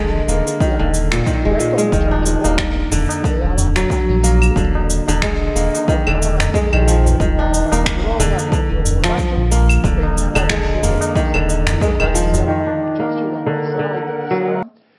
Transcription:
Already playing: analog synth bass D#1, kora D3 G#3 A#3
0.28 analog synth bass D#1, kora A#3, shaker
0.47 shaker
0.61 kora D#3, kick, shaker
0.79 analog synth bass D#1, kora D3
0.94 shaker
1.12 kora A#2, finger snap, shaker
1.26 kora D#3, kick, shaker
1.45 analog synth bass D#1, kora G#3
1.59 kora A#2, shaker
1.78 kora G#3, shaker
1.92 analog synth bass D#1, kora D#3, kick, shaker
2.11 kora D4, tabla na
2.24 tabla tin, shaker
2.44 analog synth bass D#1, kora A#3, tabla na, shaker
2.58 finger snap, kick, shaker
2.90 analog synth bass D#1, kora D3, tabla ge, shaker
3.09 tabla na, shaker
3.24 kora D3, kick, shaker
3.43 analog synth bass D#1
3.57 tabla tin, tabla ge, shaker
3.76 kora F#3, finger snap, shaker
3.90 kick, shaker
4.09 analog synth bass A#1
4.23 kora A#3, tabla tin, shaker
4.42 claves, shaker
4.56 analog synth bass D#1, kora D3, kick, shaker
4.75 tabla na
4.90 tabla tin, shaker
5.08 analog synth bass D#1, kora D3, tabla na, shaker
5.22 kora G#3, finger snap, kick, shaker
5.55 analog synth bass D#1, kora A#3, shaker
5.74 tabla na, shaker
5.88 kora D#3, kick, shaker
6.07 analog synth bass D#1, kora D3, claves
6.22 tabla tin, shaker
6.39 finger snap, tabla na, tabla ge, shaker
6.54 kora G#3, kick, tabla tin, shaker
6.72 analog synth bass A#1, kora D#3, claves
6.87 kora F3, tabla tin, shaker
7.05 tabla tin, tabla ge, shaker
7.20 analog synth bass D#1, kora D#3, kick, shaker
7.39 kora D4, tabla na
7.53 tabla tin, shaker
7.72 analog synth bass D#1, kora A#3, tabla na, shaker
7.86 finger snap, kick, shaker
8.18 analog synth bass D#1, kora D3, tabla ge, shaker
8.38 tabla na, shaker
8.52 kora D3, kick, shaker
8.71 analog synth bass D#1
8.85 tabla tin, tabla ge, shaker
9.04 kora F3, finger snap, shaker
9.18 kick, shaker
9.37 analog synth bass A#1
9.51 kora A#3, tabla tin, shaker
9.69 claves, shaker
9.84 analog synth bass D#1, kora D3, kick, shaker
10.03 tabla na
10.16 tabla tin, shaker
10.35 analog synth bass D#1, kora D3, tabla na, claves, shaker
10.49 kora G#3, finger snap, kick, shaker
10.83 analog synth bass D#1, kora A#3, tabla ge, shaker
11.01 tabla na, shaker
11.16 kora D#3, kick, shaker
11.34 analog synth bass D#1, kora D3, claves
11.49 tabla tin, shaker
11.66 finger snap, tabla na, tabla ge, shaker
11.81 kora G#3, kick, tabla tin, shaker
12.00 analog synth bass D#1, kora D#3, claves
12.14 kora F3, tabla tin, shaker
12.33 tabla tin, tabla ge, shaker
12.48 kora D#3
12.66 kora D4
12.97 kora A#3, string section A#4
13.25 string section F#5
13.46 kora D3
13.79 kora D3
14.31 kora F#3
14.44 string section F5

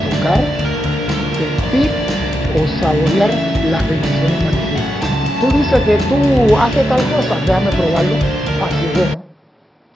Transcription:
Already playing: overdriven electric guitar A3 D4, lead electric guitar E5
0.11 picked electric bass D3, overdriven electric guitar D3 F#3 A3 D4, lead electric guitar D5, snare, ride
0.34 picked electric bass D2, overdriven electric guitar D3 F3 A#3 D4, kick, ride
0.59 picked electric bass D2, overdriven electric guitar D3 F3 A#3 D4, ride
0.65 lead electric guitar A#4
0.84 picked electric bass D2, overdriven electric guitar D3 F3 A#3 D4, ride
1.08 picked electric bass D2, overdriven electric guitar D3 F3 A#3 D4, snare, ride
1.14 lead electric guitar A#4
1.34 overdriven electric guitar D3 F3 A#3 D4, ride
1.58 picked electric bass A1, overdriven electric guitar D3 F3 A#3 D4, kick, ride
1.63 lead electric guitar D5
1.83 overdriven electric guitar D3 F3 A#3 D4, kick, ride
2.08 overdriven electric guitar D3 F3 A#3 D4, snare, ride
2.20 picked electric bass C2
2.32 overdriven electric guitar D3 F3 A#3 D4, ride
2.45 kick
2.57 picked electric bass C#2, overdriven electric guitar C#3 F#3 A3 C#4, kick, ride
2.80 picked electric bass C#2, overdriven electric guitar C#3 F#3 A3 C#4, ride
3.05 overdriven electric guitar C#3 F#3 A3 C#4, picked electric bass E3, lead electric guitar D5, snare, ride
3.28 overdriven electric guitar C#3 F#3 A3 C#4, lead electric guitar E5, ride
3.55 overdriven electric guitar C#3 F#3 A3 C#4, picked electric bass E3, kick, ride
3.79 picked electric bass A2, overdriven electric guitar C#3 F#3 A3 C#4, kick, ride
4.03 overdriven electric guitar C#3 F#3 A3 C#4, picked electric bass C#3, lead electric guitar D5, snare, ride
4.28 overdriven electric guitar C#3 F#3 A3 C#4, picked electric bass E3, lead electric guitar E5, ride
4.41 kick
4.53 picked electric bass C#2, overdriven electric guitar C#3 F#3 A3 C#4, kick, ride
4.76 picked electric bass A2, overdriven electric guitar C#3 F#3 A3 C#4, lead electric guitar F#5, ride
5.01 picked electric bass C#2, overdriven electric guitar C#3 F#3 A3 C#4, lead electric guitar A5, snare, ride
5.26 overdriven electric guitar C#3 F#3 A3 C#4, ride
5.40 snare
5.50 picked electric bass E2, overdriven electric guitar C#3 F#3 A3 C#4, kick, ride
5.75 overdriven electric guitar C#3 F#3 A3 C#4, kick, ride
5.99 overdriven electric guitar C#3 F#3 A3 C#4, snare, ride
6.13 picked electric bass C#2
6.23 overdriven electric guitar C#3 F#3 A3 C#4, ride
6.37 kick
6.48 picked electric bass D2, overdriven electric guitar D3 F#3 A3 D4, kick, crash
6.72 picked electric bass D2, overdriven electric guitar D3 F#3 A3 D4, ride
6.97 picked electric bass B2, overdriven electric guitar D3 F#3 A3 D4, lead electric guitar D5, snare, ride
7.22 overdriven electric guitar D3 F#3 A3 D4, lead electric guitar C#5, ride
7.43 lead electric guitar C#5, ride
7.47 picked electric bass B2, overdriven electric guitar D3 F#3 A3 D4, lead electric guitar D5, kick
7.72 picked electric bass F#2, overdriven electric guitar D3 F#3 A3 D4, lead electric guitar E5, kick, ride
7.96 picked electric bass D3, overdriven electric guitar D3 F#3 A3 D4, lead electric guitar D5, snare, ride
8.21 picked electric bass D2, overdriven electric guitar D3 F3 A#3 D4, lead electric guitar C5, kick, ride
8.46 picked electric bass D2, overdriven electric guitar D3 F3 A#3 D4, lead electric guitar A#4, ride
8.70 picked electric bass D2, overdriven electric guitar D3 F3 A#3 D4, lead electric guitar A4, ride
8.93 picked electric bass D2, overdriven electric guitar D3 F3 A#3 D4, lead electric guitar A#4, snare, ride

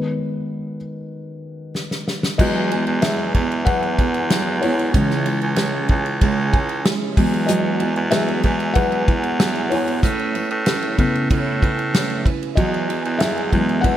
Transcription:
Already playing: felt piano D#3 G#3 B3 D#4 B4
1.75 snare
1.91 snare
2.08 snare
2.23 snare
2.38 baritone saxophone E2, steel-string acoustic guitar E3 F#3 B3 E4 G#4, felt piano E3 F#3 G#3 F#4 D#5, kick, crash
2.71 steel-string acoustic guitar B3 E4 G#4, ride
2.87 baritone saxophone E2, ride
3.02 steel-string acoustic guitar F#3 B3 E4 G#4, felt piano G#4 E5, snare, ride
3.35 baritone saxophone E2, steel-string acoustic guitar B3 E4 G#4, kick, ride
3.52 ride
3.65 baritone saxophone E2, steel-string acoustic guitar E3 F#3 B3 E4 G#4, felt piano B4 F#5, kick, ride
3.83 ride
3.98 steel-string acoustic guitar B3 E4 G#4, kick, ride
4.14 ride
4.30 steel-string acoustic guitar F#3 B3 E4 G#4, snare, ride
4.62 steel-string acoustic guitar B3 E4 G#4, felt piano E4 C#5, open hi-hat, ride
4.79 ride
4.94 baritone saxophone C#2, steel-string acoustic guitar C#3 G#3 C#4 E4 G#4, felt piano C#3 E3 G#3, kick, hi-hat pedal, ride
5.10 snare
5.26 steel-string acoustic guitar C#4 E4 G#4, ride
5.42 baritone saxophone C#2, ride
5.56 steel-string acoustic guitar G#3 C#4 E4 G#4, snare, ride
5.89 baritone saxophone C#2, steel-string acoustic guitar C#4 E4 G#4, kick, ride
6.06 ride
6.21 baritone saxophone C#2, steel-string acoustic guitar C#3 G#3 C#4 E4 G#4, kick, ride
6.52 steel-string acoustic guitar C#4 E4 G#4, kick, ride
6.69 ride
6.85 steel-string acoustic guitar G#3 C#4 E4 G#4, snare, ride
7.16 baritone saxophone E2, felt piano E3 F#3 G#3, steel-string acoustic guitar B3 E4 G#4, kick, open hi-hat, ride
7.34 ride
7.46 steel-string acoustic guitar E3 F#3 B3 E4 G#4, felt piano F#4 D#5, hi-hat pedal, ride
7.80 steel-string acoustic guitar B3 E4 G#4, ride
7.96 baritone saxophone E2, ride
8.11 felt piano E3 F#3 G#3 G#4 E5, steel-string acoustic guitar F#3 B3 E4 G#4, snare, ride
8.28 ride
8.43 baritone saxophone E2, steel-string acoustic guitar B3 E4 G#4, kick, ride
8.60 ride
8.74 baritone saxophone E2, steel-string acoustic guitar E3 F#3 B3 E4 G#4, felt piano B4 F#5, kick, ride
8.92 ride
9.07 steel-string acoustic guitar B3 E4 G#4, kick, ride
9.24 ride
9.39 steel-string acoustic guitar F#3 B3 E4 G#4, snare, ride
9.56 ride
9.70 steel-string acoustic guitar B3 E4 G#4, felt piano E4 C#5, open hi-hat, ride
9.88 ride
10.02 baritone saxophone A2, steel-string acoustic guitar A3 C#4 E4 B4, kick, hi-hat pedal, ride
10.19 ride
10.34 steel-string acoustic guitar C#4 E4 B4, ride
10.51 baritone saxophone A2, ride
10.66 steel-string acoustic guitar A3 C#4 E4 B4, snare, ride
10.83 ride
10.97 baritone saxophone A2, felt piano C#3 A3 B3, steel-string acoustic guitar C#4 E4 B4, kick, ride
11.15 ride
11.30 baritone saxophone A2, steel-string acoustic guitar A3 C#4 E4 B4, kick, ride
11.61 steel-string acoustic guitar C#4 E4 B4, kick, ride
11.79 ride
11.93 steel-string acoustic guitar A3 C#4 E4 B4, snare, ride
12.10 ride
12.25 steel-string acoustic guitar C#4 E4 B4, kick, ride
12.43 ride
12.55 baritone saxophone E2, steel-string acoustic guitar E3 F#3 B3 E4 G#4, felt piano F#4 D#5, kick, ride
12.74 ride
12.88 steel-string acoustic guitar B3 E4 G#4, ride
13.05 baritone saxophone E2, ride
13.18 steel-string acoustic guitar F#3 B3 E4 G#4, felt piano G#4 E5, snare, ride
13.38 ride
13.51 baritone saxophone E2, felt piano E3 F#3 G#3, steel-string acoustic guitar B3 E4 G#4, kick, ride
13.69 ride
13.81 baritone saxophone E2, steel-string acoustic guitar E3 F#3 B3 E4 G#4, felt piano B4 F#5, kick, ride

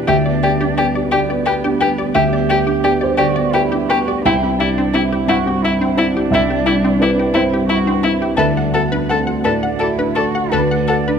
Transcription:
Already playing: grand piano B2 B3 G4 A4 B4, cello D4
0.07 grand piano D2 E5, ambient pad G3 D4 B4, synth pluck G4, violin G4
0.26 grand piano B3, synth pluck D5
0.43 violin G4, grand piano G4, synth pluck D5
0.61 grand piano D4, synth pluck G4
0.78 grand piano B3, violin G4, synth pluck D5
0.95 grand piano G4, synth pluck D5
1.11 grand piano D3 D5, cello B3, violin G4, synth pluck G4
1.30 grand piano B3, synth pluck D5
1.46 violin G4, grand piano G4, synth pluck B4
1.64 grand piano D4, synth pluck G4
1.81 grand piano B3, violin G4, synth pluck B4
1.98 grand piano G4, synth pluck D5
2.15 grand piano D2 E5, violin G4, synth pluck G4, cello G4
2.32 grand piano B3, synth pluck D5
2.49 grand piano G4, violin G4, synth pluck D5
2.67 grand piano D4, synth pluck G4
2.84 grand piano B3, violin G4, synth pluck D5
3.01 grand piano G4 C5, synth pluck D5
3.18 grand piano D3 D5, cello F#4, violin G4, synth pluck G4
3.36 grand piano B3, synth pluck D5
3.53 cello E4, violin G4, grand piano G4, synth pluck B4
3.72 grand piano D4, synth pluck G4
3.89 grand piano B3, cello F#4, violin G4, synth pluck B4
4.07 grand piano G4, synth pluck D5
4.25 grand piano C2 G5, ambient pad G3 E4 D5, synth pluck C4, cello E4, violin E4
4.43 grand piano C4, synth pluck G4
4.59 cello D4, grand piano E4, violin E4, synth pluck G4
4.77 synth pluck C4, grand piano D4
4.94 grand piano C4, violin E4, cello E4, synth pluck G4
5.11 grand piano E4, synth pluck G4
5.27 grand piano G2 F#5, synth pluck C4, violin E4, cello F#4
5.46 grand piano C4, synth pluck G4
5.62 grand piano E4, cello E4, synth pluck E4, violin E4
5.79 synth pluck C4, grand piano D4
5.97 grand piano C4, cello D4, violin E4, synth pluck E4
6.14 grand piano E4, synth pluck G4
6.30 grand piano C2 E5, synth pluck C4, violin E4
6.48 grand piano C4, synth pluck G4
6.65 grand piano E4, violin E4, synth pluck G4
6.83 synth pluck C4, grand piano D4
7.00 grand piano C4 B4, violin E4, synth pluck G4
7.17 grand piano E4, synth pluck G4
7.34 grand piano G2 C5, synth pluck C4, violin E4, cello E4
7.51 grand piano C4, synth pluck G4
7.69 grand piano E4, violin E4, synth pluck E4, cello F#4
7.87 synth pluck C4, grand piano D4
8.03 grand piano C4, violin E4, cello E4, synth pluck E4
8.21 grand piano E4, synth pluck G4
8.37 grand piano D2 E5, ambient pad A3 F#4 D5, cello D4, violin A4, synth pluck B4
8.56 grand piano A3, synth pluck F#5
8.74 cello B3, grand piano F#4, violin A4, synth pluck F#5
8.91 grand piano D4, synth pluck B4
9.08 grand piano A3, cello C4, violin A4, synth pluck F#5
9.27 grand piano F#4, synth pluck F#5
9.44 grand piano A2 D5, cello D4, violin A4, synth pluck B4
9.63 grand piano A3, synth pluck F#5
9.79 cello E4, grand piano F#4, violin A4, synth pluck D5
9.98 grand piano D4, synth pluck B4
10.15 grand piano A3, cello F#4, violin A4, synth pluck D5
10.35 grand piano F#4, synth pluck F#5
10.51 grand piano D2 B4, cello D4, violin A4, synth pluck B4
10.71 grand piano A3, synth pluck F#5
10.88 grand piano F#4, violin A4, synth pluck F#5
11.08 grand piano D4, synth pluck B4

